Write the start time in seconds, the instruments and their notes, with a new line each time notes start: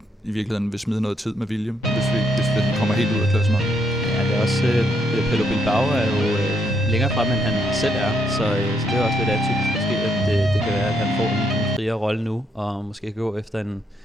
1.84 distorted electric guitar C2 G2 C3, lead electric guitar D#5
2.71 distorted electric guitar G#2 D#3 G#3, lead electric guitar C5
3.16 distorted electric guitar C2 G2
3.59 distorted electric guitar D#2 A#2 D#3, lead electric guitar A#4
4.04 distorted electric guitar C2 G2 C3, lead electric guitar A#4
4.91 distorted electric guitar D#2 A#2 D#3
5.33 distorted electric guitar C2 G2 C3, lead electric guitar C5
6.21 distorted electric guitar G#2 D#3 G#3, lead electric guitar C5
6.65 distorted electric guitar C2 G2
7.10 distorted electric guitar D#2 A#2 D#3, lead electric guitar D#5
7.53 distorted electric guitar C2 G2 C3
8.41 distorted electric guitar D#2 A#2 D#3
8.86 distorted electric guitar C2 G2 C3, lead electric guitar G5
9.73 distorted electric guitar G#2 D#3 G#3, lead electric guitar D#5
10.17 distorted electric guitar C2 G2
10.61 distorted electric guitar D#2 A#2 D#3, lead electric guitar F5
11.03 distorted electric guitar C2 G2 C3
11.50 lead electric guitar D#5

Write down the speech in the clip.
i virkeligheden vil smide noget tid med William, hvis, vi, hvis han kommer helt ud af klassementet. Ja, det er også, øh, Pello Bilbao er jo øh, længere frem, end han selv er, så, øh, så det er også lidt atypisk måske, at øh, det kan være, at han får en, en friere rolle nu, og måske gå efter en,